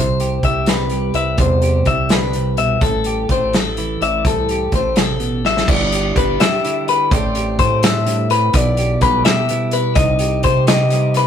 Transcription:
Already playing: C2 C3 G3 E4 G4 C5
0.20 G4, closed hi-hat
0.43 C2 G3 E5, kick, closed hi-hat
0.66 B4, snare, closed hi-hat
0.90 G3, closed hi-hat
1.14 C2 B4 E5, closed hi-hat
1.38 E2 C3 C5, kick, closed hi-hat
1.62 G4, closed hi-hat
1.85 C2 G3 E5, kick, closed hi-hat
2.09 D3 B4, snare, closed hi-hat
2.33 C3, closed hi-hat
2.57 B2 E5, closed hi-hat
2.81 A1 A2 A4, kick, closed hi-hat
3.04 G4, closed hi-hat
3.29 A1 A3 C5, kick, closed hi-hat
3.53 A4, snare, closed hi-hat
3.77 E3, closed hi-hat
4.01 A1 D5 E5, closed hi-hat
4.24 C2 A2 A4, kick, closed hi-hat
4.49 G4, closed hi-hat
4.72 A1 A3 C5, kick, closed hi-hat
4.96 C3 A4, snare, closed hi-hat
5.20 B2, closed hi-hat
5.45 A2 E5, snare
5.57 snare
5.68 G1 G2 E4 D5, kick, crash
5.92 G4, closed hi-hat
6.15 G1 G3 B4, kick, closed hi-hat
6.40 G4 E5, snare, closed hi-hat
6.64 D3 E4, closed hi-hat
6.88 B4, closed hi-hat
7.11 A1 A2 A3 C4 G4 C5 D5, kick, closed hi-hat
7.35 G4, closed hi-hat
7.59 A2 A3 C5, kick, closed hi-hat
7.83 E5, snare, closed hi-hat
8.06 G2, closed hi-hat
8.30 A2 B4, closed hi-hat
8.54 B1 B2 E4 D5, kick, closed hi-hat
8.77 G4, closed hi-hat
9.01 B1 G3 A4 B4, kick, closed hi-hat
9.25 G4 E5, snare, closed hi-hat
9.49 B2 E4, closed hi-hat
9.71 B4, closed hi-hat
9.95 C2 C3 D#4 D#5, kick, closed hi-hat
10.19 G4, closed hi-hat
10.43 C3 G3 C5, kick, closed hi-hat
10.67 G4 D#5, snare, closed hi-hat
10.90 G3 D#4, closed hi-hat
11.14 B4, closed hi-hat

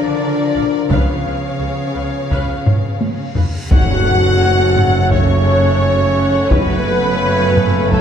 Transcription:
Already playing: D3 F3 A#3 D4 F4 A#4 D5
0.55 A#1 D5 F5
0.90 C#2 C#3 B3 C#4 G#4 B4 C#5 F5, taiko, reverse cymbal
1.25 C#2 B4 F5
1.60 C#2 G#4 C#5
1.95 C#2 B4 F5
2.31 C#2 B4 F5, taiko
2.66 taiko low-mid
3.01 taiko high
3.36 C#2 B4 F5, taiko low
3.69 F#1 F#2 C#3 A3 C#4 F#4 A4 C#5 F#5, taiko, tam-tam, impact
4.07 A4 F#5
4.42 F#4 C#5
4.76 A4 F#5, taiko low-mid
5.11 C#4 F#4 C#5, taiko
5.46 A4 F#5
5.81 F#4 C#5
6.17 A4 F#5
6.51 F#1 F#2 C#3 A3 B3 C#4 F#4 A4 B4 C#5, taiko
6.87 A4 F#5
7.21 F#4 C#5
7.57 A4 F#5, taiko low-mid
7.92 A3 F#4 A4 C#5, taiko

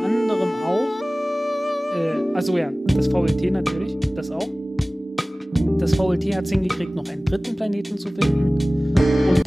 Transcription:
Already playing: A#3 C4 D4 F4 A4
1.01 D5
2.12 A#3 C4 D4 F4
2.17 G4
2.86 G3 C4, kick, closed hi-hat
2.90 C2 D4 D#4
2.95 A4
3.28 kick, closed hi-hat
3.66 cross-stick, closed hi-hat
4.02 kick, closed hi-hat
4.40 closed hi-hat
4.79 kick, closed hi-hat
5.18 cross-stick, closed hi-hat
5.40 cross-stick
5.52 F3 A#3, kick, closed hi-hat
5.57 D#2 D4 D#4
5.61 F4
5.68 G4
5.93 kick, closed hi-hat
6.32 closed hi-hat
6.54 kick
6.69 cross-stick, closed hi-hat
7.05 closed hi-hat
7.27 kick
7.44 closed hi-hat
7.85 closed hi-hat
8.06 cross-stick
8.20 C#2 D#3 A#3 C#4 D#4, cross-stick, closed hi-hat
8.25 E3 G#4
8.60 closed hi-hat
8.95 C2 C3 G3 C4 D4 D#4 D5, kick, crash
9.00 A4
9.35 kick, closed hi-hat

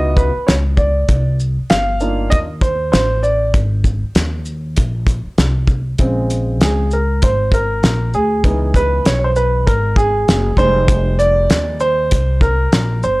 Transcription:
Already playing: C#2 B3 D#4 E4 F#4 D#5
0.16 B4, kick, shaker
0.36 muted upright bass stroke
0.47 C#2 C#5, snare, closed hi-hat
0.77 D5, kick, shaker
1.09 C2, kick, closed hi-hat
1.40 shaker
1.59 muted upright bass stroke
1.70 G1 F5, snare, closed hi-hat
2.00 A#3 D4 D#4 F4, shaker
2.30 D#2 D#5, kick, closed hi-hat
2.61 C5, kick, closed hi-hat, shaker
2.92 A1 C5, snare, closed hi-hat
3.23 D5, shaker
3.54 G#1, kick, closed hi-hat
3.84 kick, shaker
4.03 muted upright bass stroke
4.15 D#2, snare, closed hi-hat
4.45 shaker
4.77 A#1, kick, closed hi-hat
5.07 kick, closed hi-hat, shaker
5.26 muted upright bass stroke
5.38 C2, snare, closed hi-hat
5.67 kick, shaker
5.98 A#1 C#3 G#3 C4, kick, closed hi-hat
6.30 closed hi-hat, shaker
6.61 C#2 G#4, snare, closed hi-hat
6.91 A#4, shaker
7.22 G#1 C5, kick, closed hi-hat
7.52 A#4, kick, closed hi-hat, shaker
7.83 A#1, snare, closed hi-hat
8.14 D2 G#4, shaker
8.44 C#2 E3 B3 D#4, kick, closed hi-hat
8.74 B4, kick, closed hi-hat, shaker
9.05 B1 C#5, snare, closed hi-hat
9.19 C#5
9.24 C5
9.36 B4, shaker
9.67 G#1 A#4, kick, closed hi-hat
9.96 G#4, kick, shaker
10.28 F#1, snare, closed hi-hat
10.57 F1 G3 G#3 D#4 C5, kick, shaker
10.88 kick, closed hi-hat
11.19 D5, closed hi-hat, shaker
11.50 D#2, snare, closed hi-hat
11.80 C5, shaker
12.11 C2, kick, closed hi-hat
12.41 A#4, kick, shaker
12.72 A#1, snare, closed hi-hat
13.03 G1 C5, shaker

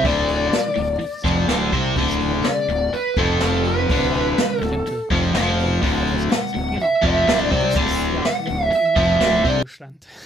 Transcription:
0.04 D1 D2 D3 D5, kick, open hi-hat
0.28 open hi-hat
0.51 muted overdriven electric guitar stroke, muted fingered electric bass stroke, snare, open hi-hat
0.76 D1 D2, open hi-hat
0.99 muted overdriven electric guitar stroke, muted fingered electric bass stroke, open hi-hat
1.24 F1 F2 F3, kick, open hi-hat
1.48 D1 D2 D3, snare, open hi-hat
1.72 C2 C3 C4, kick, open hi-hat
1.96 D1 D2 D3, kick, open hi-hat
2.20 open hi-hat
2.44 D5, muted fingered electric bass stroke, muted overdriven electric guitar stroke, snare, open hi-hat
2.68 D1 D2, open hi-hat
2.93 B4, muted fingered electric bass stroke, muted overdriven electric guitar stroke, open hi-hat
3.16 F1 F2 F3 A4, kick, open hi-hat
3.40 F1 F2 F3 A4, snare, open hi-hat
3.64 B4, open hi-hat
3.89 D1 D2 D3, kick, open hi-hat
4.14 open hi-hat
4.38 muted fingered electric bass stroke, muted overdriven electric guitar stroke, snare, open hi-hat
4.62 D1 D2 A4, open hi-hat
4.86 muted fingered electric bass stroke, muted overdriven electric guitar stroke, open hi-hat
5.10 F1 F2 F3, kick, open hi-hat
5.34 F1 F2 F3, snare, open hi-hat
5.59 open hi-hat
5.82 D1 D2 D3, kick, open hi-hat
6.07 open hi-hat
6.31 F#5, muted overdriven electric guitar stroke, muted fingered electric bass stroke, snare, open hi-hat
6.54 D1 D2, open hi-hat
6.78 E5, muted overdriven electric guitar stroke, muted fingered electric bass stroke, open hi-hat
7.02 F1 F2 F3 E5, kick, open hi-hat
7.27 D1 D2 D3, snare, open hi-hat
7.50 C2 C3 C4 D5, kick, open hi-hat
7.75 D1 D2 D3, kick, open hi-hat
8.00 open hi-hat
8.23 F#5, muted overdriven electric guitar stroke, muted fingered electric bass stroke, snare, open hi-hat
8.47 D1 D2, open hi-hat
8.72 E5, muted overdriven electric guitar stroke, muted fingered electric bass stroke, open hi-hat
8.96 F1 F2 F3 E5, kick, open hi-hat
9.20 D1 D2 D3, snare, open hi-hat
9.45 C2 C3 C4 D5, kick, open hi-hat

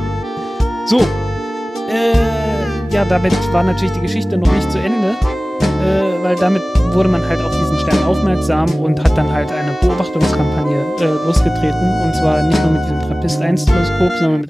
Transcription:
Already playing: G1 A#3 D4 F4 A4 A5
0.23 A#3 D4 F4 G4 A4
0.60 A#3 D4 F4 A#4, kick, closed hi-hat
0.93 G#4
0.98 G1 G3 A#3 D4 F4 A4 C5, snare, closed hi-hat
1.37 A#3 D4 F4 G4
1.75 A#3 D4 F4 G4 A#4, closed hi-hat
2.13 D2 A#3 D4 F4 A4, kick, closed hi-hat
2.53 A#3 D4 F4 A4
2.69 G4
2.91 G1 A#3 D4 F4 A4, closed hi-hat
3.29 G1 G3 A#3 D4 F4 A4 A#4, snare, closed hi-hat
3.68 A#3 D4 F4 G4
3.87 A4
4.06 G2 A#3 D4 F4 A4, closed hi-hat
4.44 D2 D3 F#3 C4 D4 D#4 F#4 A4, kick, closed hi-hat
4.83 C4 D#4 F#4 A4
5.22 C4 D#4 F#4 G4 A4 C5, kick, closed hi-hat
5.60 D2 D3 F#3 C4 D#4 F#4 A4 C5, snare, closed hi-hat
6.00 C4 D#4 F#4 A4 C5
6.37 C4 D#4 F#4 A4 D5, closed hi-hat
6.75 A1 C4 D#4 F#4 A4, kick, closed hi-hat
6.79 D5
7.13 C4 D#4 F#4 A4
7.52 D2 C4 D#4 F#4 C5, closed hi-hat
7.90 D2 D3 F#3 C4 D#4 F#4 C5, snare, closed hi-hat
8.28 C4 D#4 F#4 A4
8.66 D3 C4 D#4 F#4 A4, snare, closed hi-hat
9.05 D2 C4 D#4 F#4 C5, kick, closed hi-hat
9.10 A4
9.45 C4 D#4 F#4 A4
9.50 F#4
9.82 C4 D#4 F#4 A4, kick, closed hi-hat
9.89 G4 A4 C5
10.21 D2 D3 F#3 C4 D#4 F#4 A4, snare, closed hi-hat
10.27 A4
10.60 C4 D#4 F#4 A4 C5
10.98 C4 D#4 F#4 A4, closed hi-hat
11.02 D5
11.36 A1 C4 D#4 F#4 C5, kick, snare, closed hi-hat
11.41 F#5
11.75 C4 D#4 F#4 A4
12.13 D2 C4 D#4 F#4 C5, closed hi-hat
12.51 D2 D3 F#3 C4 D#4 F#4 A4, snare, closed hi-hat
12.90 C4 D#4 F#4 A4 A5
13.28 D3 C4 D#4 F#4 C5 F#5, snare, closed hi-hat
13.67 G1 G3 A#3 D4 F4 A4 A5, kick, closed hi-hat
13.72 F5
14.06 A#3 D4 F4 A#4 F5

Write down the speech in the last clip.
so. Äh, ja, damit war natürlich die Geschichte noch nicht zu Ende, äh, weil damit wurde man halt auf diesen Stern aufmerksam und hat dann halt eine Beobachtungskampagne äh, losgetreten. Und zwar nicht nur mit diesem Trappist-1-Teleskop, sondern mit